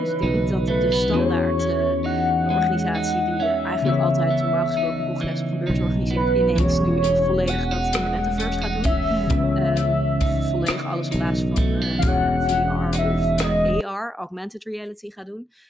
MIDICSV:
0, 0, Header, 1, 7, 480
1, 0, Start_track
1, 0, Key_signature, 4, "minor"
1, 0, Tempo, 909091
1, 597, Time_signature, 6, 3, 24, 8
1, 7290, End_track
2, 0, Start_track
2, 0, Title_t, "Soft synth lead"
2, 0, Program_c, 0, 80
2, 0, Note_on_c, 0, 71, 83
2, 337, Note_off_c, 0, 71, 0
2, 367, Note_on_c, 0, 71, 83
2, 607, Note_on_c, 0, 73, 88
2, 614, Note_off_c, 0, 71, 0
2, 1085, Note_on_c, 0, 78, 90
2, 1093, Note_off_c, 0, 73, 0
2, 1807, Note_on_c, 0, 76, 87
2, 1815, Note_off_c, 0, 78, 0
2, 2042, Note_off_c, 0, 76, 0
2, 2050, Note_on_c, 0, 76, 90
2, 2982, Note_off_c, 0, 76, 0
2, 3252, Note_on_c, 0, 71, 86
2, 3468, Note_off_c, 0, 71, 0
2, 3482, Note_on_c, 0, 73, 104
2, 3955, Note_on_c, 0, 78, 85
2, 3963, Note_off_c, 0, 73, 0
2, 4671, Note_off_c, 0, 78, 0
2, 4675, Note_on_c, 0, 76, 99
2, 4899, Note_off_c, 0, 76, 0
2, 4912, Note_on_c, 0, 76, 89
2, 5853, Note_off_c, 0, 76, 0
2, 6329, Note_on_c, 0, 77, 77
2, 6377, Note_on_c, 0, 78, 102
2, 6384, Note_off_c, 0, 77, 0
2, 6846, Note_off_c, 0, 78, 0
2, 6855, Note_on_c, 0, 76, 72
2, 7070, Note_off_c, 0, 76, 0
2, 7091, Note_on_c, 0, 75, 95
2, 7290, Note_off_c, 0, 75, 0
2, 7290, End_track
3, 0, Start_track
3, 0, Title_t, "Tine electric piano"
3, 0, Program_c, 1, 4
3, 0, Control_c, 1, 64, 127
3, 0, Note_on_c, 1, 49, 51
3, 0, Note_on_c, 1, 52, 42
3, 0, Note_on_c, 1, 59, 45
3, 0, Note_on_c, 1, 63, 48
3, 0, Note_on_c, 1, 73, 53
3, 566, Note_off_c, 1, 49, 0
3, 571, Note_off_c, 1, 52, 0
3, 573, Note_off_c, 1, 59, 0
3, 577, Note_on_c, 1, 52, 55
3, 578, Note_off_c, 1, 63, 0
3, 589, Note_on_c, 1, 59, 43
3, 592, Note_off_c, 1, 73, 0
3, 600, Note_on_c, 1, 61, 46
3, 603, Control_c, 1, 64, 0
3, 609, Note_on_c, 1, 66, 49
3, 620, Note_on_c, 1, 68, 47
3, 629, Note_on_c, 1, 73, 57
3, 701, Control_c, 1, 64, 127
3, 2006, Note_off_c, 1, 52, 0
3, 2011, Note_off_c, 1, 59, 0
3, 2017, Note_off_c, 1, 61, 0
3, 2019, Note_on_c, 1, 49, 49
3, 2021, Note_off_c, 1, 66, 0
3, 2027, Note_off_c, 1, 68, 0
3, 2032, Note_off_c, 1, 73, 0
3, 2032, Note_on_c, 1, 59, 49
3, 2043, Control_c, 1, 64, 0
3, 2045, Note_on_c, 1, 61, 47
3, 2058, Note_on_c, 1, 52, 48
3, 2070, Note_on_c, 1, 73, 59
3, 2134, Control_c, 1, 64, 127
3, 3447, Note_off_c, 1, 49, 0
3, 3449, Note_off_c, 1, 52, 0
3, 3453, Note_off_c, 1, 59, 0
3, 3456, Note_on_c, 1, 52, 49
3, 3460, Note_off_c, 1, 61, 0
3, 3467, Note_on_c, 1, 59, 51
3, 3472, Note_off_c, 1, 73, 0
3, 3479, Note_on_c, 1, 61, 50
3, 3484, Control_c, 1, 64, 0
3, 3489, Note_on_c, 1, 66, 47
3, 3498, Note_on_c, 1, 68, 44
3, 3509, Note_on_c, 1, 73, 55
3, 3579, Control_c, 1, 64, 127
3, 4885, Note_off_c, 1, 52, 0
3, 4891, Note_off_c, 1, 59, 0
3, 4893, Note_on_c, 1, 49, 54
3, 4897, Note_off_c, 1, 61, 0
3, 4902, Note_off_c, 1, 66, 0
3, 4906, Note_off_c, 1, 68, 0
3, 4909, Note_on_c, 1, 59, 51
3, 4912, Note_off_c, 1, 73, 0
3, 4922, Note_on_c, 1, 61, 45
3, 4923, Control_c, 1, 64, 0
3, 4934, Note_on_c, 1, 52, 51
3, 4946, Note_on_c, 1, 71, 46
3, 4966, Note_off_c, 1, 71, 0
3, 4982, Note_on_c, 1, 73, 57
3, 5019, Control_c, 1, 64, 127
3, 6324, Note_off_c, 1, 49, 0
3, 6325, Note_off_c, 1, 52, 0
3, 6331, Note_off_c, 1, 59, 0
3, 6331, Note_on_c, 1, 52, 51
3, 6338, Note_off_c, 1, 61, 0
3, 6345, Note_on_c, 1, 59, 49
3, 6353, Note_on_c, 1, 61, 50
3, 6363, Note_on_c, 1, 66, 54
3, 6364, Control_c, 1, 64, 0
3, 6368, Note_off_c, 1, 73, 0
3, 6371, Note_on_c, 1, 68, 53
3, 6383, Note_on_c, 1, 73, 60
3, 6468, Control_c, 1, 64, 127
3, 7290, Note_off_c, 1, 52, 0
3, 7290, Note_off_c, 1, 59, 0
3, 7290, Note_off_c, 1, 61, 0
3, 7290, Note_off_c, 1, 66, 0
3, 7290, Note_off_c, 1, 68, 0
3, 7290, Note_off_c, 1, 73, 0
3, 7290, End_track
4, 0, Start_track
4, 0, Title_t, "Clean electric guitar"
4, 0, Program_c, 2, 27
4, 0, Note_on_c, 2, 49, 63
4, 0, Note_on_c, 2, 52, 57
4, 0, Note_on_c, 2, 59, 50
4, 0, Note_on_c, 2, 63, 49
4, 117, Note_off_c, 2, 63, 0
4, 119, Note_on_c, 2, 63, 47
4, 355, Note_off_c, 2, 59, 0
4, 357, Note_on_c, 2, 57, 49
4, 485, Note_off_c, 2, 57, 0
4, 485, Note_on_c, 2, 59, 44
4, 596, Note_off_c, 2, 49, 0
4, 600, Note_off_c, 2, 52, 0
4, 600, Note_on_c, 2, 52, 71
4, 649, Note_off_c, 2, 59, 0
4, 842, Note_on_c, 2, 61, 47
4, 857, Note_off_c, 2, 63, 0
4, 1079, Note_on_c, 2, 63, 54
4, 1322, Note_on_c, 2, 56, 52
4, 1554, Note_off_c, 2, 63, 0
4, 1556, Note_on_c, 2, 63, 54
4, 1793, Note_off_c, 2, 61, 0
4, 1795, Note_on_c, 2, 61, 59
4, 2037, Note_off_c, 2, 52, 0
4, 2039, Note_on_c, 2, 49, 67
4, 2270, Note_off_c, 2, 61, 0
4, 2272, Note_on_c, 2, 59, 47
4, 2515, Note_off_c, 2, 63, 0
4, 2518, Note_on_c, 2, 63, 51
4, 2749, Note_off_c, 2, 56, 0
4, 2751, Note_on_c, 2, 52, 49
4, 2990, Note_off_c, 2, 63, 0
4, 2992, Note_on_c, 2, 63, 51
4, 3222, Note_off_c, 2, 59, 0
4, 3224, Note_on_c, 2, 59, 54
4, 3461, Note_off_c, 2, 49, 0
4, 3464, Note_off_c, 2, 52, 0
4, 3464, Note_on_c, 2, 52, 67
4, 3709, Note_off_c, 2, 59, 0
4, 3711, Note_on_c, 2, 61, 42
4, 3727, Note_off_c, 2, 63, 0
4, 3948, Note_off_c, 2, 61, 0
4, 3948, Note_on_c, 2, 61, 57
4, 4071, Note_off_c, 2, 61, 0
4, 4071, Note_on_c, 2, 63, 53
4, 4192, Note_on_c, 2, 56, 58
4, 4423, Note_off_c, 2, 63, 0
4, 4425, Note_on_c, 2, 61, 49
4, 4548, Note_off_c, 2, 61, 0
4, 4548, Note_on_c, 2, 63, 44
4, 4669, Note_on_c, 2, 61, 54
4, 4907, Note_off_c, 2, 52, 0
4, 4909, Note_on_c, 2, 49, 65
4, 4960, Note_off_c, 2, 63, 0
4, 5151, Note_off_c, 2, 61, 0
4, 5153, Note_on_c, 2, 59, 47
4, 5396, Note_on_c, 2, 63, 57
4, 5633, Note_off_c, 2, 56, 0
4, 5636, Note_on_c, 2, 52, 58
4, 5866, Note_off_c, 2, 63, 0
4, 5868, Note_on_c, 2, 63, 55
4, 6111, Note_off_c, 2, 59, 0
4, 6113, Note_on_c, 2, 57, 59
4, 6238, Note_off_c, 2, 57, 0
4, 6238, Note_on_c, 2, 59, 43
4, 6347, Note_off_c, 2, 49, 0
4, 6349, Note_off_c, 2, 52, 0
4, 6349, Note_on_c, 2, 52, 69
4, 6405, Note_off_c, 2, 59, 0
4, 6598, Note_on_c, 2, 61, 46
4, 6614, Note_off_c, 2, 63, 0
4, 6836, Note_on_c, 2, 63, 59
4, 7079, Note_on_c, 2, 56, 49
4, 7290, Note_off_c, 2, 52, 0
4, 7290, Note_off_c, 2, 56, 0
4, 7290, Note_off_c, 2, 61, 0
4, 7290, Note_off_c, 2, 63, 0
4, 7290, End_track
5, 0, Start_track
5, 0, Title_t, "Fretless electric bass"
5, 0, Program_c, 3, 35
5, 121, Note_on_c, 3, 35, 69
5, 602, Note_off_c, 3, 35, 0
5, 602, Note_on_c, 3, 40, 96
5, 2048, Note_off_c, 3, 40, 0
5, 2048, Note_on_c, 3, 37, 83
5, 2741, Note_off_c, 3, 37, 0
5, 3007, Note_on_c, 3, 35, 68
5, 3461, Note_off_c, 3, 35, 0
5, 3480, Note_on_c, 3, 28, 95
5, 4897, Note_off_c, 3, 28, 0
5, 4919, Note_on_c, 3, 37, 94
5, 5617, Note_off_c, 3, 37, 0
5, 5883, Note_on_c, 3, 35, 76
5, 6339, Note_off_c, 3, 35, 0
5, 6357, Note_on_c, 3, 28, 104
5, 7290, Note_off_c, 3, 28, 0
5, 7290, End_track
6, 0, Start_track
6, 0, Title_t, "Muted fretless electric bass strokes"
6, 2767, Note_on_c, 9, 29, 44
6, 2820, Note_off_c, 9, 29, 0
6, 5645, Note_on_c, 9, 29, 39
6, 5698, Note_off_c, 9, 29, 0
6, 7290, End_track
7, 0, Start_track
7, 0, Title_t, "Drums"
7, 3474, Note_on_c, 9, 42, 53
7, 3477, Note_on_c, 9, 36, 91
7, 3527, Note_off_c, 9, 42, 0
7, 3529, Note_off_c, 9, 36, 0
7, 3717, Note_on_c, 9, 42, 39
7, 3769, Note_off_c, 9, 42, 0
7, 3947, Note_on_c, 9, 42, 47
7, 4000, Note_off_c, 9, 42, 0
7, 4187, Note_on_c, 9, 42, 61
7, 4198, Note_on_c, 9, 37, 102
7, 4240, Note_off_c, 9, 42, 0
7, 4250, Note_off_c, 9, 37, 0
7, 4434, Note_on_c, 9, 42, 43
7, 4487, Note_off_c, 9, 42, 0
7, 4666, Note_on_c, 9, 42, 44
7, 4674, Note_on_c, 9, 36, 78
7, 4719, Note_off_c, 9, 42, 0
7, 4727, Note_off_c, 9, 36, 0
7, 4909, Note_on_c, 9, 42, 53
7, 4914, Note_on_c, 9, 36, 100
7, 4962, Note_off_c, 9, 42, 0
7, 4967, Note_off_c, 9, 36, 0
7, 5157, Note_on_c, 9, 42, 40
7, 5210, Note_off_c, 9, 42, 0
7, 5389, Note_on_c, 9, 42, 46
7, 5393, Note_on_c, 9, 36, 70
7, 5442, Note_off_c, 9, 42, 0
7, 5446, Note_off_c, 9, 36, 0
7, 5631, Note_on_c, 9, 42, 58
7, 5641, Note_on_c, 9, 37, 94
7, 5684, Note_off_c, 9, 42, 0
7, 5694, Note_off_c, 9, 37, 0
7, 5871, Note_on_c, 9, 42, 39
7, 5923, Note_off_c, 9, 42, 0
7, 6104, Note_on_c, 9, 42, 45
7, 6112, Note_on_c, 9, 36, 75
7, 6157, Note_off_c, 9, 42, 0
7, 6165, Note_off_c, 9, 36, 0
7, 6348, Note_on_c, 9, 42, 58
7, 6353, Note_on_c, 9, 36, 92
7, 6401, Note_off_c, 9, 42, 0
7, 6406, Note_off_c, 9, 36, 0
7, 6593, Note_on_c, 9, 42, 44
7, 6646, Note_off_c, 9, 42, 0
7, 6825, Note_on_c, 9, 42, 48
7, 6878, Note_off_c, 9, 42, 0
7, 7066, Note_on_c, 9, 42, 54
7, 7076, Note_on_c, 9, 37, 87
7, 7118, Note_off_c, 9, 42, 0
7, 7129, Note_off_c, 9, 37, 0
7, 7290, End_track
0, 0, End_of_file